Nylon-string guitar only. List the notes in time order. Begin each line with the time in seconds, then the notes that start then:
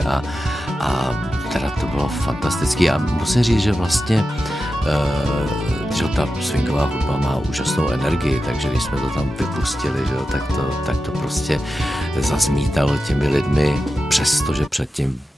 0.02 D3 F#4
0.25 A3
0.46 D4
0.67 F#3
0.90 F#4
1.12 A2
1.34 C#3
1.56 B2
1.79 A2 E3 C#4
2.02 C#4
2.22 E4
2.43 E3
2.65 B2 F#4
2.87 B3
3.28 F#3
3.51 D3 F#4
3.72 A3
3.96 D4
4.17 F#3
4.39 muted nylon-string guitar stroke
4.60 A2
5.26 A2 E3 C#4 E4 A4
5.50 C#4
5.72 E4
5.93 E3
6.15 B2 F#3 B3 D4 F#4
6.37 B3
6.60 B2
6.81 C#3
7.02 D3 F#4
7.25 A3
7.47 D4
7.67 F#3
7.88 F#4
8.09 A2
8.30 D4
8.74 A2 A4
8.96 C#4
9.18 E4
9.40 E3
9.62 B2 D4
9.84 B3
10.05 B2
10.27 C#3
10.48 D3 F#3 A3 D4 F#4
10.69 A3
10.92 D4
11.12 F#3
11.36 F#4
11.59 A2
11.81 D4
12.22 A2 C#4
12.35 E4
12.46 C#4
12.65 G2
12.88 A2
13.10 B2 F#4
13.33 B3
13.54 D4
13.75 F#3
13.97 D3 A3
14.19 F#4
14.42 A3
14.62 F#3